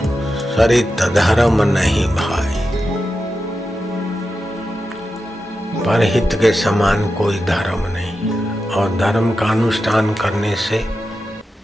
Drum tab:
HH |x-x-x---x-x-x-o-|----------------|----------------|----------------|
CP |----x-------x---|----------------|----------------|----------------|
SD |-------------r--|----------------|----------------|----------------|
BD |o--o----o--o----|----------------|----------------|----------------|